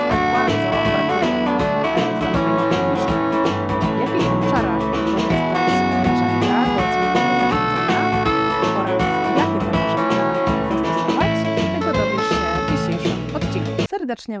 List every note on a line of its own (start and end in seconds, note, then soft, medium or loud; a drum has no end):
0.00 0.10 D4 soft
0.00 0.12 D4 loud
0.00 0.11 F#4 medium
0.10 0.47 F#2 medium
0.10 0.35 D3 medium
0.10 0.32 D3 medium
0.10 0.33 A3 medium
0.10 0.35 A3 medium
0.10 0.34 D4 medium
0.10 0.49 F#4 loud
0.10 0.33 F#4 medium
0.10 kick loud
0.10 closed hi-hat medium
0.34 0.46 D3 medium
0.34 0.47 A3 medium
0.34 0.47 A3 soft
0.34 0.47 D4 soft
0.34 0.47 F#4 medium
0.34 closed hi-hat medium
0.47 0.84 A2 medium
0.47 0.72 D3 medium
0.47 0.69 D3 medium
0.47 0.72 A3 medium
0.47 0.70 A3 medium
0.47 0.72 D4 medium
0.47 0.71 E4 loud
0.47 0.70 F#4 medium
0.47 snare loud
0.47 closed hi-hat medium
0.71 0.83 D3 medium
0.71 0.84 A3 medium
0.71 0.84 A3 soft
0.71 0.84 D4 soft
0.71 1.11 E4 loud
0.71 0.85 F#4 medium
0.71 kick medium
0.71 closed hi-hat medium
0.84 1.21 F#2 medium
0.84 1.09 D3 medium
0.84 1.07 D3 medium
0.84 1.09 A3 medium
0.84 1.07 A3 loud
0.84 1.09 D4 medium
0.84 1.08 F#4 medium
0.84 kick loud
0.84 closed hi-hat medium
1.09 1.21 D3 medium
1.09 1.21 A3 medium
1.09 1.22 D4 medium
1.09 1.22 F#4 medium
1.09 1.24 F#4 loud
1.09 closed hi-hat medium
1.22 1.59 E2 loud
1.22 1.46 D3 medium
1.22 1.44 D3 medium
1.22 1.46 A3 medium
1.22 1.44 B3 medium
1.22 1.46 D4 medium
1.22 1.48 E4 loud
1.22 1.44 F#4 medium
1.22 snare loud
1.22 closed hi-hat medium
1.46 1.58 D3 medium
1.46 1.57 A3 soft
1.46 1.58 B3 medium
1.46 1.59 D4 medium
1.46 1.58 D4 soft
1.46 1.58 F#4 medium
1.46 closed hi-hat medium
1.58 1.96 D2 medium
1.58 1.83 D3 medium
1.58 1.81 D3 medium
1.58 1.83 A3 medium
1.58 1.81 A3 medium
1.58 1.82 D4 medium
1.58 1.81 F#4 medium
1.58 kick loud
1.58 snare soft
1.58 closed hi-hat medium
1.82 1.95 D3 medium
1.82 1.95 A3 medium
1.82 1.95 A3 soft
1.82 1.96 D4 soft
1.82 2.18 E4 medium
1.82 1.96 F#4 medium
1.82 closed hi-hat medium
1.95 2.33 B1 medium
1.95 2.20 D3 medium
1.95 2.18 D3 medium
1.95 2.20 A3 medium
1.95 2.18 A3 medium
1.95 2.20 D4 medium
1.95 2.19 F#4 medium
1.95 snare loud
1.95 closed hi-hat medium
2.20 2.32 D3 medium
2.20 2.33 A3 medium
2.20 2.33 A3 soft
2.20 2.34 D4 soft
2.20 2.36 E4 medium
2.20 2.33 F#4 medium
2.20 kick medium
2.20 closed hi-hat medium
2.33 2.70 A1 medium
2.33 2.55 A2 medium
2.33 2.58 A2 medium
2.33 2.56 E3 medium
2.33 2.58 E3 medium
2.33 2.58 A3 medium
2.33 2.95 C#4 medium
2.33 2.57 C#4 loud
2.33 2.55 E4 medium
2.33 kick loud
2.33 closed hi-hat medium
2.57 2.69 A2 medium
2.57 2.70 E3 medium
2.57 2.69 A3 soft
2.57 2.70 C#4 medium
2.57 2.70 E4 medium
2.57 closed hi-hat medium
2.70 3.07 F#1 loud
2.70 2.92 A2 medium
2.70 2.94 E3 medium
2.70 2.93 F#3 loud
2.70 2.94 A3 medium
2.70 2.94 C#4 medium
2.70 2.92 E4 medium
2.70 snare loud
2.70 closed hi-hat medium
2.94 3.06 A2 medium
2.94 3.07 F#3 medium
2.94 3.06 A3 soft
2.94 3.06 C#4 soft
2.94 3.65 C#4 medium
2.94 3.07 E4 medium
2.94 closed hi-hat medium
3.06 3.44 E1 medium
3.06 3.31 A2 medium
3.06 3.30 A2 medium
3.06 3.31 E3 medium
3.06 3.30 E3 medium
3.06 3.31 A3 medium
3.06 3.31 C#4 medium
3.06 3.29 E4 medium
3.06 kick loud
3.06 snare soft
3.06 closed hi-hat medium
3.31 3.44 A2 medium
3.31 3.44 E3 medium
3.31 3.43 A3 soft
3.31 3.44 C#4 soft
3.31 3.44 E4 medium
3.31 closed hi-hat medium
3.44 3.81 G1 medium
3.44 3.66 A2 medium
3.44 3.68 E3 medium
3.44 3.67 E3 medium
3.44 3.69 A3 medium
3.44 3.68 C#4 medium
3.44 3.67 E4 medium
3.44 snare loud
3.44 closed hi-hat medium
3.68 3.81 A2 medium
3.68 3.81 E3 medium
3.68 3.80 A3 medium
3.68 3.80 C#4 medium
3.68 3.80 E4 medium
3.68 kick medium
3.68 closed hi-hat medium
3.80 4.18 A1 medium
3.80 4.05 A2 medium
3.80 4.04 A2 medium
3.80 4.05 E3 loud
3.80 4.04 E3 loud
3.80 4.05 A3 loud
3.80 4.04 C#4 loud
3.80 4.03 E4 loud
3.80 kick loud
3.80 closed hi-hat medium
4.05 4.17 A2 medium
4.05 4.18 E3 medium
4.05 4.16 A3 medium
4.05 4.17 C#4 medium
4.05 4.18 E4 medium
4.05 closed hi-hat medium
4.17 4.55 B1 loud
4.17 4.41 A2 medium
4.17 4.42 E3 medium
4.17 4.41 F#3 loud
4.17 4.42 A3 medium
4.17 4.42 C#4 medium
4.17 4.40 E4 medium
4.17 snare loud
4.17 closed hi-hat medium
4.42 4.55 A2 medium
4.42 4.55 F#3 medium
4.42 4.55 A3 medium
4.42 4.55 C#4 medium
4.42 4.55 E4 medium
4.42 closed hi-hat medium
4.55 4.92 C#2 medium
4.55 4.80 A2 medium
4.55 4.78 A2 medium
4.55 4.80 E3 medium
4.55 4.78 E3 loud
4.55 4.80 A3 medium
4.55 4.79 C#4 medium
4.55 4.78 E4 medium
4.55 kick loud
4.55 snare soft
4.55 closed hi-hat medium
4.79 4.92 A2 medium
4.79 4.92 E3 medium
4.79 4.92 A3 soft
4.79 4.92 C#4 soft
4.79 4.93 E4 medium
4.79 closed hi-hat medium
4.92 5.29 D2 medium
4.92 5.15 A2 medium
4.92 5.17 E3 medium
4.92 5.15 E3 medium
4.92 5.17 A3 medium
4.92 5.16 C#4 medium
4.92 5.15 E4 medium
4.92 snare medium
5.05 snare medium
5.16 5.29 A2 medium
5.16 5.29 E3 medium
5.16 5.29 A3 soft
5.16 5.29 C#4 medium
5.16 5.29 E4 medium
5.16 snare loud
5.29 5.54 E2 medium
5.29 5.52 E2 medium
5.29 5.66 E2 medium
5.29 5.54 B2 medium
5.29 5.52 B2 medium
5.29 5.54 E3 medium
5.29 5.53 G#3 medium
5.29 5.53 B3 medium
5.29 5.52 E4 medium
5.29 5.53 E4 loud
5.29 kick loud
5.29 closed hi-hat medium
5.53 5.66 E2 medium
5.53 5.66 B2 medium
5.53 5.65 E3 soft
5.53 5.65 G#3 soft
5.53 5.66 B3 soft
5.53 5.67 E4 medium
5.53 6.01 F#4 loud
5.53 closed hi-hat medium
5.66 5.89 E2 medium
5.66 6.03 F#2 loud
5.66 5.89 C#3 medium
5.66 5.91 E3 medium
5.66 5.91 G#3 medium
5.66 5.91 B3 medium
5.66 5.90 E4 medium
5.66 snare loud
5.66 closed hi-hat medium
5.91 6.03 E2 medium
5.91 6.03 C#3 medium
5.91 6.03 E3 soft
5.91 6.03 G#3 soft
5.91 6.03 B3 medium
5.91 6.04 E4 medium
5.91 closed hi-hat medium
6.03 6.28 E2 medium
6.03 6.26 E2 medium
6.03 6.40 G#2 medium
6.03 6.28 B2 medium
6.03 6.26 B2 medium
6.03 6.28 E3 medium
6.03 6.27 G#3 medium
6.03 6.27 B3 medium
6.03 6.26 E4 medium
6.03 6.43 F#4 medium
6.03 kick loud
6.03 closed hi-hat medium
6.27 6.40 E2 medium
6.27 6.40 B2 medium
6.27 6.39 E3 soft
6.27 6.40 G#3 medium
6.27 6.40 B3 soft
6.27 6.41 E4 medium
6.27 closed hi-hat medium
6.40 6.63 E2 medium
6.40 6.77 E2 medium
6.40 6.63 B2 medium
6.40 6.65 E3 medium
6.40 6.65 G#3 medium
6.40 6.64 B3 medium
6.40 6.64 E4 medium
6.40 6.80 G#4 loud
6.40 snare loud
6.40 closed hi-hat medium
6.65 6.77 E2 medium
6.65 6.77 B2 medium
6.65 6.77 E3 soft
6.65 6.78 G#3 soft
6.65 6.78 B3 medium
6.65 6.78 E4 medium
6.65 kick medium
6.65 closed hi-hat medium
6.78 7.14 D2 medium
6.78 7.02 D3 medium
6.78 7.00 D3 medium
6.78 7.02 A3 medium
6.78 7.00 A3 loud
6.78 7.01 D4 medium
6.78 7.15 F#4 loud
6.78 7.00 F#4 medium
6.78 kick loud
6.78 closed hi-hat medium
7.02 7.13 D3 medium
7.02 7.14 A3 medium
7.02 7.14 A3 soft
7.02 7.14 D4 soft
7.02 7.15 F#4 medium
7.02 closed hi-hat medium
7.14 7.51 C#2 loud
7.14 7.39 D3 medium
7.14 7.36 D3 medium
7.14 7.39 A3 medium
7.14 7.37 B3 loud
7.14 7.38 D4 medium
7.14 7.53 F#4 loud
7.14 7.37 F#4 medium
7.14 snare loud
7.14 closed hi-hat medium
7.38 7.50 D3 medium
7.38 7.50 A3 soft
7.38 7.51 B3 medium
7.38 7.50 D4 soft
7.38 7.51 F#4 medium
7.38 closed hi-hat medium
7.51 7.88 B1 medium
7.51 7.75 D3 medium
7.51 7.73 D3 medium
7.51 7.76 A3 medium
7.51 7.74 A3 medium
7.51 7.75 D4 medium
7.51 7.74 F#4 medium
7.51 7.90 A4 loud
7.51 kick loud
7.51 snare soft
7.51 closed hi-hat medium
7.75 7.87 D3 medium
7.75 7.87 A3 medium
7.75 7.87 A3 soft
7.75 7.88 D4 soft
7.75 7.88 F#4 medium
7.75 closed hi-hat medium
7.88 8.25 A1 medium
7.88 8.13 D3 medium
7.88 8.10 D3 medium
7.88 8.13 A3 medium
7.88 8.10 A3 medium
7.88 8.12 D4 medium
7.88 8.25 F#4 loud
7.88 8.11 F#4 medium
7.88 snare loud
7.88 closed hi-hat medium
8.12 8.24 D3 medium
8.12 8.24 A3 medium
8.12 8.25 A3 soft
8.12 8.26 D4 medium
8.12 8.26 F#4 medium
8.12 kick medium
8.12 closed hi-hat medium
8.25 8.62 C#2 medium
8.25 8.49 A2 medium
8.25 8.47 A2 medium
8.25 8.50 E3 medium
8.25 8.47 E3 loud
8.25 8.49 A3 medium
8.25 8.48 C#4 medium
8.25 8.47 E4 medium
8.25 8.82 A4 loud
8.25 kick loud
8.25 closed hi-hat medium
8.49 8.61 A2 medium
8.49 8.61 E3 medium
8.49 8.62 A3 soft
8.49 8.62 C#4 medium
8.49 8.62 E4 medium
8.49 closed hi-hat medium
8.62 8.98 A1 loud
8.62 8.84 A2 loud
8.62 8.86 E3 medium
8.62 8.84 F#3 loud
8.62 8.87 A3 medium
8.62 8.86 C#4 medium
8.62 8.85 E4 medium
8.62 snare loud
8.62 closed hi-hat medium
8.86 8.98 A2 medium
8.86 8.98 F#3 medium
8.86 8.98 A3 soft
8.86 8.99 C#4 medium
8.86 8.99 E4 medium
8.86 closed hi-hat medium
8.99 9.35 F#1 medium
8.99 9.21 A2 medium
8.99 9.23 A2 medium
8.99 9.23 E3 medium
8.99 9.21 E3 loud
8.99 9.24 A3 medium
8.99 9.23 C#4 medium
8.99 9.22 E4 medium
8.99 9.46 F#4 loud
8.99 kick loud
8.99 snare soft
8.99 closed hi-hat medium
9.23 9.35 A2 medium
9.23 9.35 E3 medium
9.23 9.35 A3 soft
9.23 9.36 C#4 soft
9.23 9.36 E4 medium
9.23 closed hi-hat medium
9.36 9.72 G1 medium
9.36 9.58 A2 medium
9.36 9.60 E3 medium
9.36 9.58 E3 loud
9.36 9.60 A3 medium
9.36 9.60 C#4 medium
9.36 9.59 E4 medium
9.36 snare loud
9.36 closed hi-hat medium
9.60 9.71 A2 medium
9.60 9.72 E3 medium
9.60 9.73 A3 soft
9.60 9.73 C#4 soft
9.60 9.73 E4 medium
9.60 kick medium
9.60 closed hi-hat medium
9.72 9.96 A1 medium
9.72 9.94 A2 medium
9.72 9.97 A2 medium
9.72 9.95 E3 loud
9.72 9.97 E3 medium
9.72 9.97 A3 medium
9.72 9.97 C#4 medium
9.72 9.96 E4 medium
9.72 kick loud
9.72 closed hi-hat medium
9.97 10.08 A2 medium
9.97 10.09 E3 medium
9.97 10.09 A3 medium
9.97 10.67 C#4 medium
9.97 10.10 C#4 medium
9.97 10.10 E4 medium
9.97 muted upright bass stroke soft
9.97 closed hi-hat medium
10.10 10.33 B1 loud
10.10 10.31 A2 medium
10.10 10.34 E3 medium
10.10 10.32 F#3 loud
10.10 10.34 A3 medium
10.10 10.33 C#4 medium
10.10 10.32 E4 medium
10.10 snare loud
10.10 closed hi-hat medium
10.33 10.46 A2 medium
10.33 10.46 F#3 medium
10.33 10.46 A3 soft
10.33 10.46 C#4 medium
10.33 10.47 E4 medium
10.33 muted upright bass stroke soft
10.33 closed hi-hat medium
10.46 10.83 C#2 medium
10.46 10.71 A2 medium
10.46 10.68 A2 medium
10.46 10.71 E3 medium
10.46 10.69 E3 medium
10.46 10.71 A3 medium
10.46 10.70 C#4 medium
10.46 10.69 E4 loud
10.46 kick loud
10.46 snare soft
10.46 closed hi-hat medium
10.70 10.82 A2 medium
10.70 10.83 E3 medium
10.70 10.83 A3 soft
10.70 10.83 C#4 medium
10.70 10.84 E4 medium
10.70 closed hi-hat medium
10.83 11.06 E2 medium
10.83 11.05 A2 medium
10.83 11.08 E3 medium
10.83 11.05 E3 medium
10.83 11.08 A3 medium
10.83 11.07 C#4 medium
10.83 11.07 E4 medium
10.83 snare medium
10.96 snare medium
11.08 11.19 A2 medium
11.08 11.20 E3 medium
11.08 11.20 A3 medium
11.08 11.20 C#4 medium
11.08 11.21 E4 medium
11.08 muted upright bass stroke soft
11.08 snare loud
11.20 11.45 A2 medium
11.20 11.57 A2 medium
11.20 11.45 E3 medium
11.20 11.45 A3 medium
11.20 11.44 C#4 medium
11.20 11.44 E4 loud
11.20 11.43 E4 medium
11.20 kick loud
11.20 ride medium
11.44 11.57 A3 soft
11.44 11.57 C#4 medium
11.44 11.57 E4 medium
11.44 11.80 E4 medium
11.44 ride medium
11.57 11.93 F#2 loud
11.57 11.81 E3 medium
11.57 11.82 A3 medium
11.57 11.82 C#4 medium
11.57 11.81 E4 medium
11.57 snare loud
11.57 ride medium
11.81 11.94 A3 soft
11.81 11.94 C#4 soft
11.81 11.94 E4 medium
11.81 11.92 A4 medium
11.81 ride medium
11.93 12.30 E2 medium
11.93 12.18 A2 medium
11.93 12.18 E3 medium
11.93 12.19 A3 medium
11.93 12.18 C#4 medium
11.93 12.17 E4 medium
11.93 12.17 C5 medium
11.93 kick loud
11.93 ride medium
12.18 12.31 A3 soft
12.18 12.31 C#4 soft
12.18 12.31 E4 medium
12.18 12.90 A4 loud
12.18 ride medium
12.31 12.67 D2 medium
12.31 12.55 E3 medium
12.31 12.55 A3 medium
12.31 12.54 C#4 medium
12.31 12.53 E4 medium
12.31 snare loud
12.31 ride medium
12.54 12.68 A3 soft
12.54 12.68 C#4 medium
12.54 12.68 E4 medium
12.54 kick medium
12.54 ride medium
12.68 13.04 C#2 medium
12.68 12.92 A2 medium
12.68 12.92 E3 medium
12.68 12.92 A3 loud
12.68 12.92 C#4 loud
12.68 12.91 E4 loud
12.68 kick loud
12.68 ride medium
12.92 13.05 A3 medium
12.92 13.05 C#4 medium
12.92 13.05 E4 medium
12.92 ride medium
13.05 13.41 B1 loud
13.05 13.29 E3 medium
13.05 13.30 A3 medium
13.05 13.29 C#4 medium
13.05 13.28 E4 medium
13.05 snare loud
13.05 ride medium
13.29 13.42 A3 soft
13.29 13.42 C#4 medium
13.29 13.42 E4 medium
13.29 ride medium
13.41 13.78 A1 medium
13.41 13.66 A2 medium
13.41 13.66 E3 medium
13.41 13.66 A3 medium
13.41 13.65 C#4 loud
13.41 13.64 E4 medium
13.41 kick loud
13.41 ride loud
13.65 13.77 A3 soft
13.65 13.78 C#4 medium
13.65 13.79 E4 medium
13.65 ride medium
13.78 13.86 G1 medium
13.78 13.86 E3 medium
13.78 13.86 A3 medium
13.78 13.86 C#4 medium
13.78 13.86 E4 medium
13.78 snare loud
13.78 ride medium